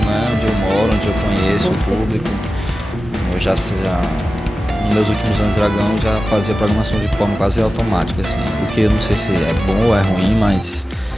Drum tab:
CC |x-x-x-x---------|----------------|----------------|----------------|
HH |----------------|o---o---o---o---|o---o---o---o---|o---o---o---o---|
SD |----o---oooooooo|----o-------o---|----o-----o-o-oo|----o-------o---|
BD |o-------o-------|o-------o-------|o-------o-------|o-o---o---------|

CC |----------------|----------------|
HH |o---o---o---o---|o---o---o---o---|
SD |----o-------o---|----o-------o---|
BD |o-----o-o-------|o-o---o---------|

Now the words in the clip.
né? Onde eu moro, onde eu conheço Com o público. Eu já, já nos meus últimos anos de Dragão já fazia programação de forma quase automática, assim. O que eu não sei se é bom ou é ruim, mas